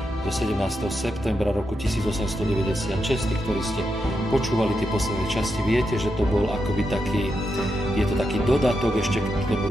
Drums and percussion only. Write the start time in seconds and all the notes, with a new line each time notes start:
0.22 taiko
1.17 taiko low-mid
1.31 taiko
1.86 taiko
2.81 taiko
2.95 taiko low-mid
3.23 taiko
3.50 taiko low-mid
3.63 taiko
4.04 taiko
5.00 taiko
5.13 taiko low-mid
5.40 taiko
5.67 taiko low-mid
5.81 taiko
6.21 taiko
7.17 taiko
7.30 taiko low-mid
7.58 taiko
7.85 taiko low-mid
7.99 taiko
8.40 taiko
9.36 taiko
9.49 taiko low-mid